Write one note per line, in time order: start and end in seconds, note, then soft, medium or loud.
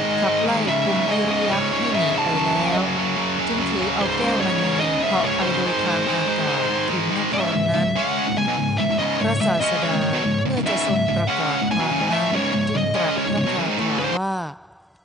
0.00 0.22 G#2 medium
0.00 0.23 D#3 medium
0.00 0.42 D#5 medium
0.04 0.24 G#3 medium
0.23 0.44 G#2 loud
0.23 0.44 D#3 loud
0.23 0.46 G#3 loud
0.45 0.65 G#2 loud
0.45 0.65 D#3 loud
0.45 0.66 G#3 loud
0.66 0.86 C#2 loud
0.66 0.87 G#2 loud
0.66 0.88 C#3 loud
0.66 1.10 E5 medium
0.87 1.06 C#2 medium
0.87 1.08 G#2 loud
0.87 1.08 C#3 loud
1.07 1.28 C#2 loud
1.07 1.29 G#2 loud
1.07 1.30 C#3 loud
1.07 1.52 D#5 loud
1.30 1.48 C#2 medium
1.30 1.50 G#2 medium
1.30 1.50 C#3 loud
1.49 1.70 C#2 medium
1.49 1.71 G#2 loud
1.49 1.72 C#3 loud
1.49 1.90 C#5 loud
1.71 1.91 C#2 medium
1.71 1.92 G#2 medium
1.71 1.92 C#3 medium
1.92 2.12 C#2 medium
1.92 2.12 G#2 loud
1.92 2.13 C#3 loud
1.92 2.13 E5 loud
2.13 2.32 C#2 loud
2.13 2.33 G#2 medium
2.13 2.33 C#3 loud
2.18 2.74 A5 loud
2.34 2.53 F#2 medium
2.34 2.54 C#3 loud
2.34 2.55 F#3 loud
2.55 2.74 F#2 loud
2.55 2.75 C#3 medium
2.55 2.75 F#3 loud
2.75 2.96 F#2 loud
2.75 2.97 C#3 medium
2.75 2.97 F#3 loud
2.97 3.15 F#2 loud
2.97 3.15 C#3 loud
2.97 3.16 F#3 loud
3.16 3.37 F#2 medium
3.16 3.37 C#3 loud
3.16 3.38 F#3 loud
3.38 3.57 F#2 medium
3.38 3.58 C#3 medium
3.38 3.58 F#3 medium
3.58 3.79 F#2 loud
3.58 3.80 C#3 loud
3.58 3.80 F#3 loud
3.80 3.99 F#2 loud
3.80 4.00 C#3 loud
3.80 4.00 F#3 loud
4.01 4.21 C#2 loud
4.01 4.21 G#2 loud
4.01 4.22 C#3 loud
4.01 4.40 C5 medium
4.22 4.40 C#2 loud
4.22 4.41 G#2 medium
4.22 4.42 C#3 loud
4.41 4.61 C#2 medium
4.41 4.61 G#2 medium
4.41 4.62 C#3 loud
4.41 4.80 C#5 medium
4.62 4.81 C#2 loud
4.62 4.81 G#2 loud
4.62 4.82 C#3 loud
4.80 5.02 C#2 medium
4.80 5.03 G#2 loud
4.80 5.03 C#3 loud
4.80 5.01 D#5 loud
5.02 5.23 C#2 medium
5.02 5.23 G#2 medium
5.02 5.23 C#3 medium
5.02 5.25 E5 loud
5.23 5.43 C#2 loud
5.23 5.44 G#2 loud
5.23 5.44 C#3 loud
5.23 5.42 C#5 loud
5.43 5.64 C#2 medium
5.43 5.63 G#2 loud
5.43 5.65 C#3 loud
5.43 6.86 C5 medium
5.65 5.85 G#2 medium
5.65 5.86 D#3 medium
5.65 5.86 G#3 loud
5.86 6.06 G#2 medium
5.86 6.06 D#3 loud
5.86 6.07 G#3 loud
6.07 6.26 G#2 medium
6.07 6.26 D#3 loud
6.07 6.28 G#3 loud
6.27 6.47 G#2 medium
6.27 6.48 D#3 loud
6.27 6.48 G#3 loud
6.48 6.67 G#2 medium
6.48 6.68 D#3 loud
6.48 6.69 G#3 loud
6.69 6.87 G#2 medium
6.69 6.88 D#3 medium
6.69 6.89 G#3 medium
6.89 7.09 G#2 loud
6.89 7.10 D#3 loud
6.89 7.10 G#3 loud
7.10 7.31 G#2 medium
7.10 7.31 D#3 loud
7.10 7.31 G#3 loud
7.32 7.52 C#2 medium
7.32 7.53 G#2 loud
7.32 7.53 C#3 loud
7.32 7.98 E5 medium
7.53 7.70 C#2 medium
7.53 7.71 G#2 medium
7.74 7.91 C#2 medium
7.74 7.91 G#2 medium
7.96 8.26 C#3 medium
7.96 8.27 G#3 loud
7.96 8.27 C#4 loud
7.96 8.35 F#5 loud
8.27 8.35 C#2 medium
8.27 8.36 G#2 medium
8.36 8.47 C#2 medium
8.36 8.47 G#2 medium
8.36 8.80 G#5 loud
8.47 8.57 B2 loud
8.47 8.58 F#3 loud
8.57 8.74 C#2 medium
8.57 8.75 G#2 medium
8.78 8.89 C#2 medium
8.78 8.89 G#2 medium
8.78 8.98 E5 loud
8.90 8.98 C#2 medium
8.90 8.99 G#2 medium
8.99 9.18 C#2 loud
8.99 9.19 G#2 medium
8.99 9.20 C#3 loud
8.99 9.18 D#5 medium
9.20 9.37 C#2 medium
9.20 9.37 G#2 medium
9.20 9.41 C#5 medium
9.41 9.58 C#2 medium
9.41 9.58 G#2 medium
9.41 9.60 E5 loud
9.60 9.92 C#3 loud
9.60 9.92 G#3 loud
9.60 9.92 C#4 loud
9.60 9.83 D#5 loud
9.84 10.42 C#5 medium
9.91 10.01 C#2 medium
9.91 10.02 G#2 medium
10.02 10.12 C#2 medium
10.02 10.13 G#2 medium
10.13 10.23 B2 medium
10.13 10.23 F#3 loud
10.24 10.41 C#2 medium
10.24 10.41 G#2 medium
10.45 10.56 C#2 medium
10.45 10.56 G#2 medium
10.57 10.64 C#2 medium
10.57 10.65 G#2 medium
10.65 10.86 C#2 loud
10.65 10.86 G#2 loud
10.65 10.87 C#3 loud
10.65 11.30 E5 medium
10.87 11.04 C#2 medium
10.87 11.04 G#2 medium
11.08 11.25 C#2 medium
11.08 11.25 G#2 medium
11.27 11.59 C#3 loud
11.27 11.59 G#3 medium
11.27 11.60 C#4 loud
11.27 11.66 F#5 loud
11.61 11.69 C#2 medium
11.61 11.70 G#2 medium
11.71 11.79 C#2 medium
11.71 11.80 G#2 medium
11.71 12.13 G#5 loud
11.79 11.90 B2 medium
11.79 11.90 F#3 loud
11.90 12.00 F#2 loud
11.90 12.00 C#3 loud
12.01 12.10 G#2 medium
12.01 12.11 D#3 loud
12.10 12.31 A2 loud
12.10 12.31 E3 loud
12.10 12.31 A3 loud
12.10 12.33 E5 loud
12.32 12.51 C#2 medium
12.32 12.52 G#2 loud
12.32 12.52 C#3 loud
12.32 12.76 C#5 medium
12.53 12.69 C#2 medium
12.53 12.70 G#2 medium
12.75 12.91 C#2 medium
12.75 12.91 G#2 medium
12.75 13.14 D#5 medium
12.94 13.25 C#3 loud
12.94 13.25 G#3 loud
12.94 13.25 C#4 loud
13.18 13.55 C#5 medium
13.26 13.36 C#2 medium
13.26 13.36 G#2 medium
13.37 13.46 C#2 medium
13.37 13.47 G#2 medium
13.46 13.56 B2 loud
13.46 13.56 F#3 loud
13.56 13.66 F#2 loud
13.56 13.67 C#3 loud
13.68 13.77 G#2 medium
13.68 13.77 D#3 loud
13.78 13.98 A2 loud
13.78 13.98 E3 loud
13.78 13.98 A3 loud
13.99 14.18 C#2 loud
13.99 14.18 G#2 loud
13.99 14.18 C#3 loud
13.99 14.18 C5 medium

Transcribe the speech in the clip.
ขับไล่กุมพิริยักษ์ให้หนีไปแล้วจึงถือเอาแก้วมณีเหาะไปโดยทางอากาศถึงนครนั้นพระศาสดาเมื่อจะทรงประกาศความนั้นจึงตรัสพระคาถาว่า